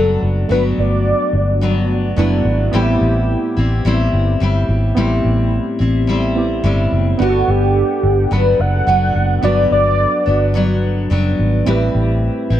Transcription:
Already playing: F#1 G2 F#3 A3 B3 D4 A4 F#5
0.22 F#1
0.48 G1 G2 F#3 A3 B3 D4 B4
0.54 D4 F#4
0.78 G1 D5
1.33 G1
1.61 G2 F#3 B3 D4
2.16 F#1 G2 F#3 A3 B3 D4 E4
2.45 G#1
2.71 A1 A2 G3 B3 C4 E4
2.76 G4
3.01 A1
3.57 A1 G3 C4 E4
3.85 A1 A2 G3 C4 E4
4.12 G1
4.40 G1 A2 G3 C4 E4
4.68 G#1
4.94 A1 A2 G3 B3 C4 E4
4.99 G4
5.24 A1
5.79 A1 G3 C4 E4
6.07 A2 G3 C4 E4
6.35 B3 C4 E4 G4
6.63 G1 A2 G3 C4 E4
6.92 F#1
7.18 G1 G2 B3 D4 F#4 F#5
7.22 B3 D4 G4
7.29 A4
7.48 G1 G4
8.03 G1
8.31 G1 G2 F#3 B3 D4 B4
8.59 F#1 F#5
8.87 F#1 G2 F#3 B3 D4
9.15 F#1
9.41 G1 G2 F#3 B3 D4 F#4 D5
9.47 B4
9.71 G1 D5
10.26 G1 F#3 B3 D4
10.54 G2 F#3 B3 D4
11.10 F#1 G2 F#3 B3 D4
11.39 G#1
11.65 A1 A2 G3 C4 E4 G4
11.70 B4
11.94 A1
12.50 A1 G3 C4 E4

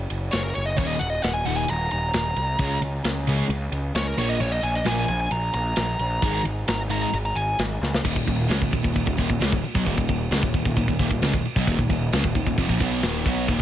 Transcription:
0.10 F#1, ride
0.32 F#1 C#5, snare, ride
0.43 A#4
0.55 F#1 C#5, ride
0.66 D#5
0.77 D#1 D#2 A#2 D#3 C#5, kick, crash
0.87 D#5
0.99 D#1 F#5, ride
1.10 D#5
1.22 D#1 F#5, snare, ride
1.33 G#5
1.45 D#1 D#2 A#2 D#3 F#5, ride
1.57 G#5
1.68 D#1 A#5, ride
1.91 D#1 A#5, ride
2.13 D#1, snare, ride
2.36 C2, ride
2.59 C#2 C#3 G#3 C#4, kick, ride
2.81 C#2, ride
3.04 C#2, snare, ride
3.27 C#3 G#3 C#4, ride
3.49 C#2, ride
3.72 C#2, ride
3.94 C#2 C#5, snare, ride
4.07 A#4
4.18 A#1 A#2 F3 A#3 C#5, ride
4.29 D#5
4.40 A#1 C#5, crash
4.52 D#5
4.63 A#1 G#5, ride
4.75 D#5
4.85 A#1 A#2 F3 A#3 G#5, snare, ride
4.99 G#5
5.08 A#1 G#5, ride
5.21 G#5
5.31 A#1 A#5, ride
5.54 A#1 A#5, ride
5.76 A#1, snare, ride
5.99 A#1, ride
6.22 G#1 G#2 D#3 G#3, kick, ride
6.45 G#1, ride
6.68 G#1 A#5, snare, ride
6.90 G#2 D#3 G#3 A#5, ride
7.02 A#5
7.13 G#1, ride
7.25 A#5
7.35 G#1 G#5, ride
7.59 G#1, snare, ride
7.81 C#2, snare
7.94 snare
8.04 D#1 D#2 A#2, kick, crash
8.16 D#1 D#2 A#2, kick
8.27 D#1 D#2 A#2, kick, crash
8.49 C#2 C#3 G#3, snare, crash
8.61 D#1 D#2 A#2, kick
8.72 D#1 D#2 A#2, kick, crash
8.83 D#1 D#2 A#2, kick
8.94 D#1 D#2 A#2, kick, crash
9.06 D#1 D#2 A#2, kick
9.18 D#1 D#2 A#2, kick, crash
9.30 D#1 D#2 A#2, kick
9.41 C#2 C#3 G#3, snare, crash
9.52 D#1 D#2 A#2, kick
9.64 muted picked electric bass stroke, muted distorted electric guitar stroke, crash
9.75 B1 B2 F#3, kick
9.86 D#1 D#2 A#2, kick, crash
9.97 D#1 D#2 A#2, kick
10.08 D#1 D#2 A#2, kick, crash
10.31 C#2 C#3 G#3, snare, crash
10.43 D#1 D#2 A#2, kick
10.54 D#1 D#2 A#2, kick, crash
10.65 D#1 D#2 A#2, kick
10.77 D#1 D#2 A#2, kick, crash
10.88 D#1 D#2 A#2, kick
10.99 D#1 D#2 A#2, kick, crash
11.11 D#1 D#2 A#2, kick
11.22 C#2 C#3 G#3, snare, crash
11.33 D#1 D#2 A#2, kick
11.44 muted picked electric bass stroke, muted distorted electric guitar stroke, crash
11.56 B1 B2 F#3, kick
11.67 D#1 D#2 A#2, kick, crash
11.79 D#1 D#2 A#2, kick
11.90 D#1 D#2 A#2, kick, crash
12.13 C#2 C#3 G#3, snare, crash
12.24 D#1 D#2 A#2, kick
12.35 D#1 D#2 A#2, kick, crash
12.47 D#1 D#2 A#2, kick
12.58 F1 F2 C3, kick, crash
12.69 A#1 A#2 F3, kick
12.80 B1 B2 F#3 B3, kick, crash
13.02 D#1 D#2 A#2 D#3, snare, crash
13.26 B1 B2 F#3 B3, kick, crash
13.48 D#1 D#2 A#2, kick, crash

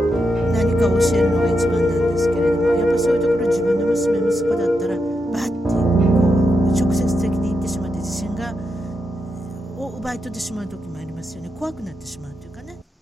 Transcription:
Already playing: D#2 A#3 D#4 F#4 A#4 C5
0.10 A#1 A#4
0.42 F2
0.73 A#3
1.04 D4
1.36 F4
1.68 A4
2.01 F4
2.34 D4
2.69 F4
3.04 D4
3.40 F4
3.76 D4
4.14 A4
4.51 F4
4.89 D4
5.27 A#3
5.65 A#1
5.75 F2
5.85 F3
5.95 G3
6.05 A#3
6.15 C4

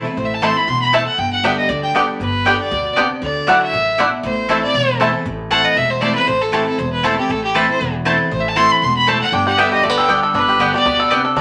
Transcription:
Already playing: E2
0.05 C4 E4
0.17 A1 A2 C5
0.25 E5
0.34 A5
0.41 E3 A3 C4 E4 C5 A5 C6
0.56 C4 E4 B5
0.68 E1 B2 C6
0.82 B5
0.93 A2 A3 E4 C5 A5
1.07 F#5
1.18 G1 G2 G5
1.33 F#5
1.43 D3 G3 B3 D4 G4 D5 E5 G5
1.58 D#5
1.69 D2 D3 D5
1.83 G5
1.94 D3 G3 B3 D4 G4 D5 G5
2.20 G1 G2 B4
2.45 D3 G3 B3 D4 G4 D5 G5
2.60 D5
2.71 D2 B2
2.96 C3 B3 D4 G4 D5 G5
3.22 D2 D3 D5
3.47 F#3 A3 D4 E4 F#4 D5 F#5
3.62 E5
3.73 A1 F#2
3.98 B2 A3 D4 E4 D5 F#5
4.23 A1 A2 C5
4.49 E3 A3 C4 E4 C5 A5
4.63 C4 E4 D5
4.74 E1 E2
5.00 E3 A3 C4 E4 C5 A5
5.25 A1 A2
5.51 E3 A3 C4 E4 C5 F#5 A5
5.65 D#5
5.76 E1 E2 E5
5.90 C5
6.01 E3 A3 C4 E4 C5 D5 A5
6.15 B4
6.27 A1 A2 C5
6.41 A4
6.52 E3 A3 C4 E4 G4 C5 A5
6.67 C4 E4 A4
6.78 E1 E2 C5
6.92 B4
7.03 E3 A3 C4 E4 A4 C5 A5
7.18 C4 E4 G4
7.29 A1 A2 A4
7.44 G4
7.54 E3 A3 C4 E4 B4 C5 A5
7.68 C4 E4 C5
7.80 E1 E2
8.05 E3 A3 C4 E4 C5 A5
8.31 A1 A2 C5
8.40 E5
8.48 A5
8.56 E3 A3 C4 E4 C5 A5 C6
8.71 B5
8.82 E1 B2 C6
8.96 B5
9.07 A2 A3 E4 C5 A5
9.21 F#5
9.32 G1 G2 D4 G5
9.47 G4 F#5
9.57 D3 G3 B3 G4 D5 E5 G5
9.72 G4 D#5
9.83 D2 D3 A3 D5
9.89 B3
9.97 A4 G5
10.08 D3 G3 B3 D4 G4 D5 G5
10.23 A4
10.34 G1 G2 D4 B4
10.49 G4
10.59 D3 G3 B3 G4 D5 G5
10.74 B3 G4 D5
10.85 D2 B2 B3
11.00 A4
11.10 C3 B3 D4 G4 D5 G5
11.25 A4
11.36 D2 D3 D4 D5

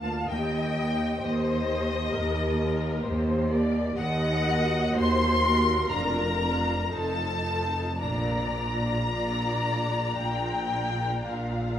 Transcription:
Already playing: D2 A#3 F4 F5 A5
0.27 D#2 A#3 G4 D#5 G5
0.76 A#3 G4
1.23 D#2 C5 D#5
1.69 A#3 G4
2.15 D#2 A#4
2.60 A#3 G4 A#4
3.06 D#2 C5
3.52 A#3 G4 D5
3.97 D#2 D#5 F#5
4.46 A#3 F#4
4.95 D#2 C5 C6
5.43 A#3 F#4 A#4
5.92 F1 F2 D4 F4 A#5
6.41 D4 F4
6.90 F1 F2 D#4 F4 A4 A5
7.44 D#4 F4
7.99 A#1 A#2 D4 F4 D5 A#5
8.54 D4 F4
9.09 A#1 A#2 D5
9.64 D4 F4
10.18 A#1 A#2 G5
10.73 D4 F4
11.25 A#1 A#2 F5

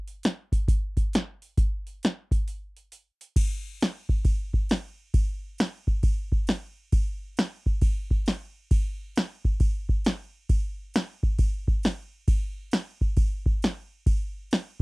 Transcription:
0.07 open hi-hat
0.23 snare, open hi-hat
0.52 kick, open hi-hat
0.68 kick, open hi-hat
0.97 kick, open hi-hat
1.13 snare, open hi-hat
1.42 open hi-hat
1.57 kick, open hi-hat
1.87 open hi-hat
2.03 snare, open hi-hat
2.31 kick, open hi-hat
2.48 open hi-hat
2.77 open hi-hat
2.92 open hi-hat
3.21 open hi-hat
3.36 kick, crash
3.81 snare, crash
4.09 kick
4.25 kick, crash
4.54 kick
4.69 snare, crash
5.14 kick, crash
5.58 snare, crash
5.87 kick
6.03 kick, crash
6.32 kick
6.47 snare, crash
6.92 kick, crash
7.37 snare, crash
7.66 kick
7.81 kick, crash
8.11 kick
8.26 snare, crash
8.71 kick, crash
9.16 snare, crash
9.45 kick
9.60 kick, crash
9.89 kick
10.04 snare, crash
10.49 kick, crash
10.94 snare, crash
11.23 kick
11.38 kick, crash
11.68 kick
11.83 snare, crash
12.28 kick, crash
12.71 snare, crash
13.01 kick
13.17 kick, crash
13.46 kick
13.62 snare, crash
14.06 kick, crash
14.51 snare, crash

